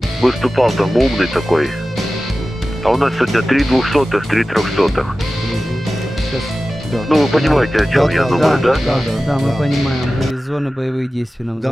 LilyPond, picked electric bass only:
\new Staff \with { instrumentName = "Picked electric bass" } { \clef bass \time 4/4 \key a \minor \tempo 4 = 93 a,,8 a,,8 a,,8 a,,8 a,,8 a,,8 a,,8 a,,8 | a,,4 a,,8 a,,8 a,,8 a,,8 g,,8 b,,8 | a,,8 a,,8 a,,8 a,,8 a,,8 a,,8 a,,8 a,,8 | a,,4 a,,8 a,,8 a,,8 a,,8 e,,8 gis,,8 | }